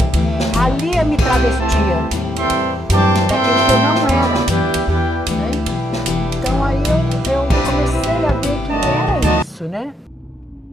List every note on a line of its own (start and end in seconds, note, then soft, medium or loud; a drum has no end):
0.00 0.12 C2 loud
0.00 0.88 D3 medium
0.00 4.05 A3 medium
0.00 4.05 E4 medium
0.00 0.89 G4 medium
0.13 0.52 D2 medium
0.13 0.41 E3 medium
0.13 0.42 B3 medium
0.13 0.42 D4 medium
0.13 0.42 G4 medium
0.13 kick soft
0.13 ride medium
0.40 snare medium
0.53 0.77 G1 loud
0.53 0.81 E3 medium
0.53 0.81 B3 medium
0.53 0.81 D4 medium
0.53 0.82 G4 medium
0.53 kick soft
0.53 hi-hat pedal medium
0.53 ride medium
0.79 muted upright bass stroke soft
0.79 ride medium
0.92 1.08 A1 medium
0.92 1.20 A2 medium
0.92 4.06 C3 medium
0.92 1.20 G3 medium
0.92 1.21 C4 medium
0.92 1.21 E4 medium
0.92 8.78 G4 medium
0.92 kick soft
0.92 ride medium
1.06 1.19 G1 medium
1.18 1.31 E1 medium
1.18 1.55 C4 medium
1.18 1.55 E4 medium
1.18 1.56 E4 medium
1.18 1.55 G4 medium
1.18 1.57 A4 medium
1.18 1.56 C5 medium
1.18 1.57 G5 loud
1.18 kick medium
1.18 crash medium
1.32 1.71 C2 medium
1.32 1.60 A2 medium
1.32 1.60 G3 medium
1.32 1.61 C4 medium
1.32 1.61 E4 medium
1.32 hi-hat pedal medium
1.56 2.07 C3 medium
1.56 2.06 E3 medium
1.56 2.06 A3 medium
1.60 2.09 G4 medium
1.60 2.09 C5 medium
1.60 2.09 E5 medium
1.60 2.09 A5 medium
1.72 2.10 D2 medium
1.72 2.00 A2 soft
1.72 2.00 G3 medium
1.72 2.01 C4 medium
1.72 kick soft
1.72 ride medium
1.76 2.01 E4 medium
2.11 2.49 D#2 loud
2.11 2.39 A2 medium
2.11 2.39 G3 medium
2.11 2.39 C4 medium
2.11 2.39 E4 medium
2.11 kick soft
2.11 hi-hat pedal medium
2.11 ride medium
2.36 2.74 E3 medium
2.36 2.74 G3 medium
2.36 2.74 C4 medium
2.36 2.74 A4 medium
2.36 2.74 E5 medium
2.36 2.74 G5 medium
2.36 2.74 C6 loud
2.36 ride medium
2.50 2.89 E2 medium
2.50 2.79 A2 medium
2.50 2.79 G3 medium
2.50 2.79 C4 medium
2.50 kick soft
2.50 ride medium
2.54 2.80 E4 medium
2.89 3.28 F#2 loud
2.89 3.18 A2 medium
2.89 3.26 E3 loud
2.89 3.18 G3 medium
2.89 3.19 C4 medium
2.89 3.27 D4 loud
2.89 3.19 E4 medium
2.89 3.27 G4 loud
2.89 3.28 C5 loud
2.89 3.28 G5 loud
2.89 3.28 A5 loud
2.89 3.28 D6 loud
2.89 kick soft
2.89 hi-hat pedal medium
2.89 ride medium
3.15 snare soft
3.15 ride medium
3.29 3.68 G2 medium
3.29 3.57 A2 soft
3.29 4.04 E3 loud
3.29 4.04 G3 medium
3.29 3.58 G3 soft
3.29 4.05 C4 medium
3.29 3.58 C4 soft
3.29 3.58 E4 medium
3.29 4.06 A4 loud
3.29 4.06 E5 loud
3.29 4.05 G5 loud
3.29 4.06 C6 loud
3.29 kick soft
3.29 ride medium
3.43 snare soft
3.56 snare medium
3.69 4.07 A2 loud
3.69 3.96 A2 medium
3.69 3.96 G3 medium
3.69 3.97 C4 medium
3.69 3.97 E4 medium
3.69 kick soft
3.69 hi-hat pedal medium
3.69 ride medium
3.95 snare soft
4.08 4.47 E2 medium
4.08 7.21 D3 medium
4.08 4.48 D3 medium
4.08 4.36 E3 medium
4.08 4.48 G3 medium
4.08 4.48 B3 medium
4.08 4.36 B3 medium
4.08 4.37 D4 medium
4.08 8.78 E4 medium
4.08 4.49 G4 medium
4.08 4.37 G4 medium
4.08 9.43 B4 medium
4.08 4.49 D5 loud
4.08 4.49 E5 medium
4.08 4.49 B5 loud
4.08 kick soft
4.08 ride medium
4.21 snare soft
4.34 snare medium
4.48 4.62 F#2 loud
4.48 4.75 E3 medium
4.48 4.76 B3 medium
4.48 4.85 B3 medium
4.48 4.85 D4 medium
4.48 4.76 D4 medium
4.48 4.86 E4 medium
4.48 4.85 G4 medium
4.48 4.76 G4 medium
4.48 4.86 B4 medium
4.48 4.86 D5 medium
4.48 4.86 G5 medium
4.48 kick soft
4.48 hi-hat pedal medium
4.48 ride medium
4.62 4.74 E2 medium
4.74 4.87 D2 medium
4.74 ride medium
4.87 5.26 E2 medium
4.87 5.15 E3 medium
4.87 5.15 B3 medium
4.87 5.25 B3 medium
4.87 5.16 D4 medium
4.87 5.25 D4 medium
4.87 5.26 E4 medium
4.87 5.25 G4 medium
4.87 5.16 G4 medium
4.87 5.26 B4 medium
4.87 5.26 D5 medium
4.87 5.26 G5 medium
4.87 kick soft
5.26 5.65 D2 loud
5.26 5.55 E3 medium
5.26 5.55 B3 medium
5.26 5.55 D4 medium
5.26 5.55 G4 medium
5.26 kick soft
5.26 hi-hat pedal medium
5.26 ride medium
5.53 ride medium
5.66 6.05 B1 medium
5.66 5.94 E3 medium
5.66 5.94 B3 medium
5.66 5.95 D4 medium
5.66 5.95 G4 medium
5.66 kick soft
5.66 ride medium
5.93 snare soft
6.06 6.44 E1 medium
6.06 6.33 E3 medium
6.06 6.34 B3 medium
6.06 6.34 D4 medium
6.06 6.34 G4 medium
6.06 kick soft
6.06 hi-hat pedal medium
6.06 ride medium
6.32 ride medium
6.46 6.84 G1 medium
6.46 6.73 E3 medium
6.46 6.73 B3 medium
6.46 6.74 D4 medium
6.46 6.74 G4 medium
6.46 kick soft
6.46 ride medium
6.85 7.23 B1 loud
6.85 7.13 E3 medium
6.85 7.13 B3 medium
6.85 7.13 D4 medium
6.85 7.14 G4 medium
6.85 kick soft
6.85 hi-hat pedal medium
6.85 ride medium
7.11 ride medium
7.24 7.63 C2 loud
7.24 7.52 C3 medium
7.24 7.52 B3 medium
7.24 8.81 C4 medium
7.24 7.53 E4 medium
7.24 7.53 G4 medium
7.24 kick soft
7.24 ride medium
7.50 7.88 G3 medium
7.50 7.88 C4 medium
7.50 7.88 D4 medium
7.50 7.88 G4 medium
7.50 7.89 B4 medium
7.50 7.88 D5 loud
7.50 kick loud
7.50 crash medium
7.64 8.02 B1 medium
7.64 7.91 C3 medium
7.64 7.92 B3 medium
7.64 7.92 E4 medium
7.64 7.92 G4 medium
7.64 hi-hat pedal medium
7.90 8.43 G3 medium
7.90 8.44 C4 medium
7.90 8.43 E4 medium
7.90 8.44 G4 medium
7.90 8.44 B4 medium
7.90 8.44 E5 medium
8.03 8.42 A1 medium
8.03 8.31 C3 soft
8.03 8.31 B3 medium
8.03 8.31 E4 medium
8.03 8.32 G4 medium
8.03 kick soft
8.03 ride medium
8.29 kick medium
8.43 8.81 G1 loud
8.43 8.70 C3 medium
8.43 8.70 B3 medium
8.43 8.71 E4 medium
8.43 8.71 G4 medium
8.43 kick soft
8.43 hi-hat pedal medium
8.43 ride medium
8.69 9.19 D#3 medium
8.69 9.19 F#3 medium
8.69 9.19 A3 medium
8.69 9.18 F#4 medium
8.69 9.18 D5 medium
8.69 9.19 D#5 medium
8.69 9.19 A5 loud
8.82 9.21 B1 medium
8.82 9.10 B2 soft
8.82 9.43 B2 medium
8.82 9.10 D#3 medium
8.82 9.43 A3 medium
8.82 9.11 A3 medium
8.82 9.11 D4 medium
8.82 9.43 D#4 medium
8.82 kick soft
8.82 ride medium
9.08 kick medium
9.21 9.43 D2 loud
9.21 9.43 B2 medium
9.21 9.43 D#3 medium
9.21 9.43 F#3 medium
9.21 9.43 A3 medium
9.21 9.43 D4 medium
9.21 9.43 D#4 medium
9.21 9.43 F#4 loud
9.21 9.43 D5 medium
9.21 9.43 D#5 medium
9.21 9.43 A5 loud
9.21 kick soft
9.21 hi-hat pedal medium
9.21 ride medium